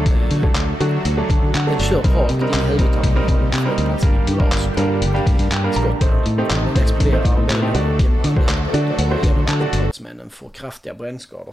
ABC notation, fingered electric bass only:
X:1
M:4/4
L:1/16
Q:1/4=121
K:Dphr
V:1 name="Fingered electric bass" clef=bass
D,,2 D,2 D,,2 D,2 D,,2 D, D, D,2 G,,,2 | C,,2 C,2 C,,2 C,2 C,,2 C, C, C,2 D,,2 | G,,,2 G,,2 G,,,2 G,,2 G,,,2 G,, G,, G,,2 B,,,2 | A,,,2 A,,2 A,,,2 A,,2 A,,,2 A,, A,, A,,2 D,,2- |
D,,2 D,2 D,,2 D,2 D,,2 D, D, D,2 G,,,2 |]